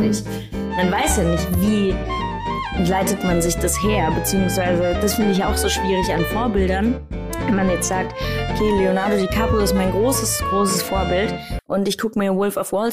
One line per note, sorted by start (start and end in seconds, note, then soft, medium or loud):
0.00 0.41 A1 medium
0.00 0.16 D#3 medium
0.00 0.16 G3 medium
0.00 0.17 C4 medium
0.00 0.17 G4 medium
0.00 0.17 A4 medium
0.25 0.35 D#3 medium
0.25 0.36 G3 medium
0.25 0.36 C4 medium
0.25 0.36 G4 medium
0.25 0.36 A4 medium
0.52 0.97 D#2 medium
0.52 0.71 D#3 medium
0.52 0.71 G3 medium
0.52 0.72 C4 medium
0.52 0.72 G4 medium
0.52 0.72 A4 medium
0.71 0.84 A5 loud
0.80 0.91 D#3 medium
0.80 0.91 G3 medium
0.80 0.91 C4 loud
0.80 0.91 G4 loud
0.80 0.91 A4 loud
0.80 0.97 F5 medium
0.95 1.08 C4 soft
0.95 1.08 G4 medium
0.95 1.07 A4 medium
0.95 1.12 G5 loud
1.07 1.52 D2 medium
1.07 1.26 D3 medium
1.07 1.26 F#3 medium
1.07 1.27 A3 medium
1.07 1.27 D4 medium
1.07 1.27 F#4 medium
1.07 1.25 F#5 medium
1.25 1.41 D#5 medium
1.36 1.46 D3 medium
1.36 1.46 F#3 medium
1.36 1.46 A3 medium
1.36 1.46 D4 loud
1.36 1.47 F#4 medium
1.36 1.53 D5 medium
1.55 1.69 C5 medium
1.63 1.86 A#1 medium
1.63 1.82 D3 medium
1.63 1.82 F#3 medium
1.63 1.82 A3 medium
1.63 1.82 D4 medium
1.63 1.82 F#4 medium
1.67 1.93 D5 medium
1.89 2.13 A1 medium
1.89 2.01 D3 medium
1.89 2.01 F#3 loud
1.89 2.01 A3 medium
1.89 2.01 D4 loud
1.89 2.02 F#4 loud
2.06 2.18 A3 soft
2.06 2.18 D4 medium
2.06 2.18 F#4 medium
2.06 2.22 C6 loud
2.17 2.61 G1 medium
2.17 2.36 D3 medium
2.17 2.37 F3 medium
2.17 2.37 A#3 medium
2.17 2.37 D4 medium
2.17 2.37 G4 medium
2.17 2.32 A#5 medium
2.31 2.42 A5 medium
2.40 2.52 A#5 loud
2.45 2.56 D3 medium
2.45 2.56 F3 medium
2.45 2.56 A#3 medium
2.45 2.56 D4 loud
2.45 2.56 G4 loud
2.50 2.67 C6 loud
2.66 2.78 G5 medium
2.72 3.17 D2 medium
2.72 2.91 D3 medium
2.72 2.92 F3 medium
2.72 2.92 A#3 medium
2.72 2.92 D4 medium
2.72 2.92 G4 medium
2.77 2.94 F5 medium
2.93 3.07 A4 medium
3.01 3.11 D3 medium
3.01 3.11 F3 medium
3.01 3.11 A#3 loud
3.01 3.11 D4 medium
3.01 3.11 G4 loud
3.05 3.18 D5 medium
3.16 3.29 A#3 medium
3.16 3.28 D4 medium
3.16 3.28 G4 medium
3.16 3.32 F5 loud
3.27 3.50 E1 medium
3.27 3.47 E3 medium
3.27 3.47 B3 medium
3.27 3.47 D4 medium
3.27 3.48 G#4 medium
3.27 3.57 E5 medium
3.55 3.79 C#2 medium
3.55 3.66 E3 medium
3.55 3.66 B3 medium
3.55 3.67 D4 medium
3.55 3.67 G#4 loud
3.73 3.87 C#6 medium
3.83 4.06 B1 medium
3.83 4.01 E3 medium
3.83 4.02 B3 medium
3.83 4.02 D4 medium
3.83 4.02 G#4 medium
3.83 4.01 B5 medium
3.99 4.14 A#5 loud
4.10 4.34 A#1 medium
4.10 4.21 E3 medium
4.10 4.21 B3 loud
4.10 4.21 D4 loud
4.10 4.21 G#4 loud
4.10 4.28 G#5 medium
4.26 4.38 B3 soft
4.26 4.38 D4 medium
4.26 4.37 G#4 medium
4.26 4.54 G5 medium
4.37 4.82 A1 medium
4.37 4.56 D#3 medium
4.37 4.56 G3 medium
4.37 4.56 C4 medium
4.37 4.56 G4 medium
4.37 4.57 A4 medium
4.65 4.75 D#3 medium
4.65 4.76 G3 medium
4.65 4.76 C4 loud
4.65 4.76 G4 loud
4.65 4.76 A4 medium
4.81 4.96 F5 medium
4.92 5.36 D#2 medium
4.92 5.11 D#3 medium
4.92 5.11 G3 medium
4.92 5.11 C4 medium
4.92 5.12 G4 medium
4.92 5.12 A4 medium
4.92 5.11 D#5 medium
5.10 5.23 F5 medium
5.20 5.30 D#3 loud
5.20 5.30 G3 loud
5.20 5.30 C4 medium
5.20 5.31 G4 loud
5.20 5.31 A4 loud
5.20 5.36 G5 loud
5.35 5.47 C4 medium
5.35 5.47 G4 medium
5.35 5.47 A4 medium
5.35 5.52 F5 medium
5.47 5.91 D2 medium
5.47 5.66 D3 medium
5.47 5.66 A3 medium
5.47 5.66 C4 medium
5.47 5.66 F#4 medium
5.47 5.66 A4 medium
5.47 5.67 F#5 loud
5.65 5.78 G5 loud
5.75 5.85 D3 medium
5.75 5.85 A3 medium
5.75 5.86 C4 loud
5.75 5.86 F#4 loud
5.75 5.86 A4 loud
5.75 5.92 A5 loud
5.92 6.05 A#5 loud
6.01 6.46 A1 medium
6.01 6.21 D3 medium
6.01 6.21 A3 medium
6.01 6.21 C4 medium
6.01 6.21 F#4 medium
6.01 6.22 A4 medium
6.01 6.18 A5 medium
6.19 6.26 D5 loud
6.29 6.40 D3 loud
6.29 6.40 A3 loud
6.29 6.40 C4 loud
6.29 6.40 F#4 loud
6.29 6.40 A4 loud
6.45 6.57 C4 medium
6.45 6.57 F#4 medium
6.45 6.57 A4 medium
6.56 7.01 D2 medium
6.56 6.75 D3 medium
6.56 6.76 F3 medium
6.56 6.76 C4 medium
6.56 6.76 D4 medium
6.56 6.76 A4 medium
6.84 6.95 D3 medium
6.84 6.95 F3 medium
6.84 6.95 C4 medium
6.84 6.95 D4 medium
6.84 6.95 A4 medium
7.11 7.35 G1 medium
7.11 7.30 D3 medium
7.11 7.30 F3 medium
7.11 7.31 C4 medium
7.11 7.31 D4 medium
7.11 7.31 A4 medium
7.30 7.43 E4 medium
7.38 7.62 A1 medium
7.38 7.50 D3 medium
7.38 7.50 F3 loud
7.38 7.50 C4 medium
7.38 7.50 D4 loud
7.38 7.50 A4 loud
7.38 7.56 A4 medium
7.54 7.67 C4 medium
7.54 7.66 D4 medium
7.54 7.66 A4 medium
7.58 7.70 C5 medium
7.65 8.10 A#1 medium
7.65 7.85 D3 medium
7.65 7.85 F3 medium
7.65 7.85 A#3 medium
7.65 7.85 D4 medium
7.65 7.86 A4 medium
7.65 7.83 D5 loud
7.84 7.99 F4 soft
7.94 8.04 D3 medium
7.94 8.04 F3 medium
7.94 8.04 A#3 medium
7.94 8.05 D4 loud
7.94 8.05 A4 medium
7.94 8.12 A4 medium
8.12 8.25 C5 loud
8.21 8.65 F1 medium
8.21 8.40 D3 medium
8.21 8.40 F3 medium
8.21 8.40 A#3 medium
8.21 8.40 D4 medium
8.21 8.40 A4 medium
8.21 8.40 D5 medium
8.38 8.52 F5 medium
8.48 8.59 D3 medium
8.48 8.59 F3 loud
8.48 8.59 A#3 loud
8.48 8.59 D4 loud
8.48 8.59 A4 loud
8.48 8.61 A5 medium
8.59 8.70 C6 loud
8.64 8.76 A#3 soft
8.64 8.75 D4 medium
8.64 8.76 A4 medium
8.69 8.79 A#5 medium
8.75 9.20 E2 medium
8.75 8.94 E3 medium
8.75 8.95 B3 medium
8.75 8.95 D4 medium
8.75 8.95 G#4 medium
8.75 8.92 G#5 medium
8.93 9.07 F#5 loud
9.03 9.14 E3 medium
9.03 9.14 B3 medium
9.03 9.14 D4 loud
9.03 9.14 G#4 medium
9.03 9.22 E5 medium
9.20 9.35 D#5 medium
9.30 9.74 B1 medium
9.30 9.49 E3 medium
9.30 9.49 B3 medium
9.30 9.50 D4 medium
9.30 9.50 G#4 medium
9.30 9.50 D5 medium
9.48 9.61 C#5 medium
9.59 9.69 E3 medium
9.59 9.69 B3 loud
9.59 9.69 D4 loud
9.59 9.70 G#4 loud
9.59 9.77 B4 medium
9.75 9.86 B3 soft
9.75 9.86 D4 medium
9.75 9.89 G#4 medium
9.84 10.29 A1 medium
9.84 10.04 C#3 medium
9.84 10.05 E3 medium
9.84 10.05 A3 medium
9.84 10.05 C#4 medium
9.84 10.05 A4 medium
9.84 10.01 A4 medium
10.02 10.15 A#4 medium
10.13 10.23 C#3 medium
10.13 10.24 E3 medium
10.13 10.24 A3 medium
10.13 10.24 C#4 loud
10.13 10.24 A4 medium
10.13 10.28 C#5 medium
10.29 10.43 D5 medium
10.40 10.84 E2 medium
10.40 10.59 C#3 medium
10.40 10.59 E3 medium
10.40 10.59 A3 medium
10.40 10.60 C#4 medium
10.40 10.60 A4 medium
10.40 10.84 C#5 medium
10.68 10.78 C#3 medium
10.68 10.79 E3 loud
10.68 10.79 A3 loud
10.68 10.79 C#4 loud
10.68 10.79 A4 loud
10.84 10.96 A3 soft
10.84 10.96 C#4 medium
10.84 10.95 A4 medium
10.84 11.47 F5 medium
10.95 11.39 D2 medium
10.95 11.14 D3 medium
10.95 11.14 F3 medium
10.95 11.14 C4 medium
10.95 11.15 D4 medium
10.95 11.15 A4 medium
11.23 11.33 D3 medium
11.23 11.34 F3 medium
11.23 11.34 C4 medium
11.23 11.34 D4 medium
11.23 11.34 A4 medium
11.50 11.59 A1 medium
11.50 11.59 D3 medium
11.50 11.59 F3 medium
11.50 11.59 C4 medium
11.50 11.59 D4 medium
11.50 11.59 A4 medium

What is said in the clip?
nicht. Man weiß ja nicht, wie leitet man sich das her, beziehungsweise das finde ich auch so schwierig an Vorbildern. Wenn man jetzt sagt, okay, Leonardo DiCaprio ist mein großes, großes Vorbild und ich gucke mir Wolf of Wall